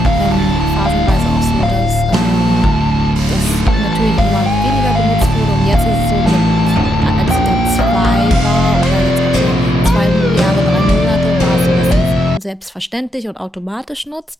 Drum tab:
CC |----------------|----------------|x---------------|
RD |----------------|----------------|--x-x-x-x-x-x-x-|
HH |o---o---o---o---|o---o-----------|----------------|
SD |--------o----o--|--------o-------|--------o-o-----|
T1 |----------------|----------oo----|----------------|
T2 |----------------|------------o---|----------------|
FT |----------------|--------------oo|----------------|
BD |o---o-----o---o-|o---o-o---------|o-----o---o---o-|